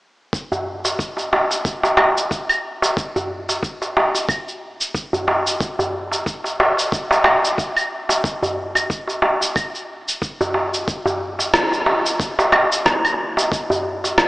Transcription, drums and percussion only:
0.33 kick, shaker
0.52 darbuka dum, shaker
0.85 darbuka tek, shaker
0.99 kick, shaker
1.17 darbuka ka, shaker
1.33 darbuka tek
1.51 darbuka ka, shaker
1.65 kick, shaker
1.83 darbuka tek, shaker
1.97 darbuka tek, claves
2.17 shaker
2.31 kick, shaker
2.49 claves, shaker
2.82 darbuka ka, shaker
2.97 kick, shaker
3.16 darbuka dum, shaker
3.49 darbuka tek, shaker
3.63 kick, shaker
3.82 darbuka ka, shaker
3.97 darbuka tek
4.14 darbuka ka, shaker
4.29 kick, claves, shaker
4.48 shaker
4.81 shaker
4.95 kick, shaker
5.13 darbuka dum, shaker
5.27 darbuka ka, darbuka tek
5.47 shaker
5.61 kick, shaker
5.79 darbuka dum, shaker
6.12 darbuka tek, shaker
6.26 kick, shaker
6.44 darbuka ka, shaker
6.60 darbuka tek
6.77 darbuka ka, shaker
6.92 kick, shaker
7.11 darbuka tek, shaker
7.24 darbuka tek, claves
7.45 shaker
7.58 kick, shaker
7.77 claves, shaker
8.09 darbuka ka, shaker
8.24 kick, shaker
8.43 darbuka dum, shaker
8.75 darbuka tek, claves, shaker
8.90 kick, shaker
9.07 darbuka ka, shaker
9.22 darbuka tek
9.41 darbuka ka, shaker
9.56 kick, claves, shaker
9.75 shaker
10.08 shaker
10.22 kick, shaker
10.41 darbuka dum, shaker
10.54 darbuka ka, darbuka tek
10.74 shaker
10.88 kick, shaker
11.06 darbuka dum, shaker
11.39 darbuka tek, shaker
11.54 kick, cross-stick, shaker
11.71 darbuka ka, shaker
11.86 darbuka tek
12.05 darbuka ka, shaker
12.20 kick, shaker
12.39 darbuka tek, shaker
12.52 darbuka tek, claves
12.72 shaker
12.86 kick, cross-stick, shaker
13.05 claves, shaker
13.37 darbuka ka, shaker
13.52 kick, shaker
13.70 darbuka dum, shaker
14.04 darbuka tek, shaker
14.18 kick, cross-stick, shaker

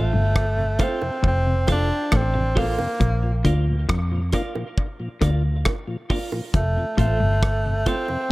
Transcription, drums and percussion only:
0.36 kick, cross-stick
0.79 kick, closed hi-hat, low bongo
1.02 high bongo
1.24 kick
1.67 kick, cross-stick, closed hi-hat, high bongo
2.12 kick, cross-stick, high bongo
2.57 kick, open hi-hat, low bongo
2.79 high bongo
3.01 kick, hi-hat pedal
3.45 kick, closed hi-hat
3.89 kick, cross-stick
4.33 kick, closed hi-hat, low bongo
4.55 high bongo
4.78 kick
5.22 kick, cross-stick, closed hi-hat, high bongo
5.65 kick, cross-stick, high bongo
6.10 kick, open hi-hat, low bongo
6.32 high bongo
6.54 kick, hi-hat pedal
6.98 kick, closed hi-hat
7.43 kick, cross-stick
7.86 kick, closed hi-hat, low bongo
8.08 high bongo

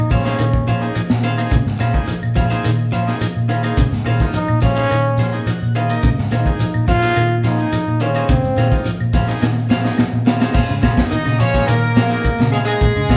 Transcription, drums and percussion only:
0.11 kick, open hi-hat, shekere
0.26 snare, shekere
0.39 closed hi-hat, claves, shekere
0.53 kick
0.67 closed hi-hat, shekere
0.82 closed hi-hat, shekere
0.95 closed hi-hat, claves, shekere
1.09 snare, closed hi-hat
1.23 closed hi-hat, shekere
1.38 claves, shekere
1.51 kick, closed hi-hat, shekere
1.67 snare
1.79 snare, closed hi-hat, claves, shekere
1.94 kick, shekere
2.08 closed hi-hat, shekere
2.23 claves
2.36 kick, open hi-hat, shekere
2.51 closed hi-hat, shekere
2.65 closed hi-hat, claves, shekere
2.93 closed hi-hat, shekere
3.08 snare, shekere
3.21 closed hi-hat, claves, shekere
3.50 closed hi-hat, shekere
3.64 closed hi-hat, claves, shekere
3.77 kick, closed hi-hat, shekere
3.92 snare, closed hi-hat
4.06 closed hi-hat, claves, shekere
4.20 kick, snare, shekere
4.33 closed hi-hat, shekere
4.48 claves
4.62 kick, open hi-hat, shekere
4.76 shekere
4.90 closed hi-hat, claves, shekere
5.17 snare, closed hi-hat, shekere
5.32 closed hi-hat, shekere
5.46 closed hi-hat, claves, shekere
5.62 closed hi-hat
5.75 closed hi-hat, shekere
5.89 claves, shekere
6.03 kick, closed hi-hat, shekere
6.18 snare
6.31 snare, closed hi-hat, claves, shekere
6.46 kick, shekere
6.59 closed hi-hat, shekere
6.74 claves
6.87 kick, open hi-hat, shekere
7.02 snare, closed hi-hat, shekere
7.16 closed hi-hat, claves, shekere
7.44 snare, closed hi-hat, shekere
7.59 shekere
7.72 closed hi-hat, claves, shekere
8.00 closed hi-hat, shekere
8.15 closed hi-hat, claves, shekere
8.29 kick, closed hi-hat, shekere
8.44 closed hi-hat
8.57 snare, closed hi-hat, claves, shekere
8.72 kick, shekere
8.85 closed hi-hat, shekere
9.00 claves
9.13 kick, snare, open hi-hat, shekere
9.28 snare, shekere
9.42 snare, claves, shekere
9.71 snare, shekere
9.85 snare, shekere
9.98 snare, claves, shekere
10.27 snare, shekere
10.41 snare, claves, shekere
10.54 kick, snare, crash, shekere
10.83 kick, snare, closed hi-hat, claves, shekere
10.97 kick, snare, shekere
11.11 closed hi-hat, shekere
11.26 snare, claves
11.40 open hi-hat, shekere
11.54 kick, snare, closed hi-hat, shekere
11.68 closed hi-hat, claves, shekere
11.96 snare, closed hi-hat, shekere
12.11 snare, closed hi-hat, shekere
12.24 kick, closed hi-hat, claves, shekere
12.40 snare
12.53 closed hi-hat, shekere
12.67 claves, shekere
12.81 kick, closed hi-hat, shekere
13.09 kick, snare, closed hi-hat, claves, shekere

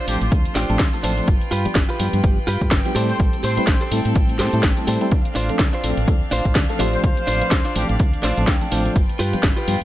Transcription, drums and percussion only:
0.08 open hi-hat, shaker
0.21 closed hi-hat, shaker
0.32 kick, closed hi-hat, shaker
0.45 closed hi-hat, shaker
0.55 snare, open hi-hat, shaker
0.69 closed hi-hat, shaker
0.79 kick, snare, closed hi-hat, shaker
0.93 closed hi-hat, shaker
1.03 open hi-hat, shaker
1.17 closed hi-hat, shaker
1.28 kick, closed hi-hat, shaker
1.41 closed hi-hat, shaker
1.51 open hi-hat, shaker
1.65 closed hi-hat, shaker
1.75 kick, snare, closed hi-hat, shaker
1.89 closed hi-hat, shaker
2.00 open hi-hat, shaker
2.13 closed hi-hat, shaker
2.24 kick, closed hi-hat, shaker
2.38 shaker
2.48 open hi-hat, shaker
2.61 kick, closed hi-hat, shaker
2.71 kick, snare, closed hi-hat, shaker
2.85 closed hi-hat, shaker
2.95 open hi-hat, shaker
3.09 closed hi-hat, shaker
3.20 kick, closed hi-hat, shaker
3.33 closed hi-hat, shaker
3.44 open hi-hat, shaker
3.57 closed hi-hat, shaker
3.67 kick, snare, closed hi-hat, shaker
3.81 closed hi-hat, shaker
3.92 open hi-hat, shaker
4.05 closed hi-hat, shaker
4.15 kick, closed hi-hat, shaker
4.29 closed hi-hat, shaker
4.39 snare, open hi-hat, shaker
4.53 closed hi-hat, shaker
4.63 kick, snare, closed hi-hat, shaker
4.77 closed hi-hat, shaker
4.88 open hi-hat, shaker
5.01 closed hi-hat, shaker
5.12 kick, closed hi-hat, shaker
5.25 closed hi-hat, shaker
5.36 open hi-hat, shaker
5.49 closed hi-hat, shaker
5.59 kick, snare, closed hi-hat
5.73 closed hi-hat, shaker
5.84 open hi-hat, shaker
5.97 closed hi-hat, shaker
6.08 kick, closed hi-hat, shaker
6.22 shaker
6.32 open hi-hat, shaker
6.45 kick, closed hi-hat, shaker
6.55 kick, snare, closed hi-hat, shaker
6.69 closed hi-hat, shaker
6.80 open hi-hat, shaker
6.93 closed hi-hat, shaker
7.04 kick, closed hi-hat, shaker
7.17 closed hi-hat, shaker
7.27 open hi-hat, shaker
7.41 closed hi-hat, shaker
7.51 kick, snare, closed hi-hat, shaker
7.65 closed hi-hat, shaker
7.76 open hi-hat, shaker
7.89 closed hi-hat, shaker
8.00 kick, closed hi-hat, shaker
8.13 closed hi-hat, shaker
8.23 snare, open hi-hat, shaker
8.37 closed hi-hat, shaker
8.47 kick, snare, closed hi-hat
8.61 closed hi-hat, shaker
8.71 open hi-hat, shaker
8.85 closed hi-hat, shaker
8.96 kick, closed hi-hat, shaker
9.09 closed hi-hat, shaker
9.19 open hi-hat, shaker
9.33 closed hi-hat, shaker
9.43 kick, snare, closed hi-hat, shaker
9.57 closed hi-hat, shaker
9.67 open hi-hat, shaker

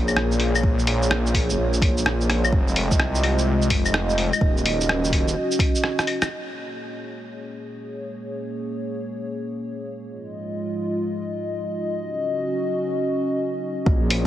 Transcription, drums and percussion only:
0.08 claves, shaker
0.17 cross-stick
0.32 shaker
0.40 open hi-hat
0.55 claves, shaker
0.63 kick
0.79 shaker
0.87 open hi-hat
1.03 shaker
1.11 cross-stick
1.26 shaker
1.34 kick, open hi-hat
1.50 shaker
1.74 shaker
1.82 kick, open hi-hat
1.98 shaker
2.06 cross-stick
2.21 shaker
2.30 cross-stick, open hi-hat
2.44 claves, shaker
2.53 kick
2.68 shaker
2.76 open hi-hat
2.91 kick, shaker
3.00 cross-stick
3.15 shaker
3.23 open hi-hat, claves
3.38 shaker
3.62 shaker
3.70 kick, open hi-hat
3.86 claves, shaker
3.94 cross-stick
4.09 shaker
4.18 open hi-hat
4.33 claves, shaker
4.41 kick
4.57 shaker
4.66 open hi-hat
4.81 shaker
4.89 cross-stick
5.05 shaker
5.12 kick, open hi-hat
5.28 shaker
5.52 shaker
5.59 kick, open hi-hat
5.75 shaker
5.84 cross-stick
5.99 cross-stick, shaker
6.07 open hi-hat, claves
6.22 cross-stick, claves, shaker
13.86 kick
14.10 open hi-hat

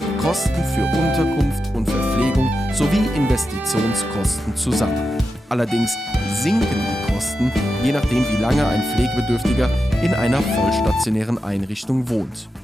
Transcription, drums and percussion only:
0.22 closed hi-hat
0.46 kick, closed hi-hat
0.93 snare, closed hi-hat
1.17 closed hi-hat
1.40 kick, closed hi-hat
1.64 closed hi-hat
1.88 snare, closed hi-hat
2.11 closed hi-hat
2.35 kick, closed hi-hat
2.82 snare, closed hi-hat
3.06 closed hi-hat
3.30 kick, closed hi-hat
3.54 closed hi-hat
3.77 snare, closed hi-hat
4.01 closed hi-hat
4.25 kick, closed hi-hat
4.72 snare, closed hi-hat
4.96 closed hi-hat
5.19 kick, crash
6.14 kick, crash
6.61 snare, open hi-hat
7.08 kick, open hi-hat
7.56 snare, open hi-hat
8.03 kick, open hi-hat
8.51 snare, open hi-hat
8.98 kick, open hi-hat
9.45 snare, open hi-hat
9.92 kick, open hi-hat
10.40 snare, open hi-hat
10.87 kick, open hi-hat

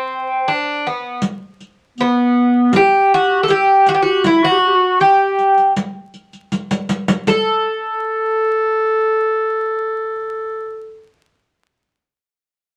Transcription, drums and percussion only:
1.22 riq
1.61 riq
1.98 riq
2.73 riq
3.48 riq
3.86 riq
4.24 riq
5.00 riq
5.39 riq
5.58 riq
5.76 riq
6.14 riq
6.33 riq
6.52 riq
6.71 riq
6.89 riq
7.08 riq
7.27 riq

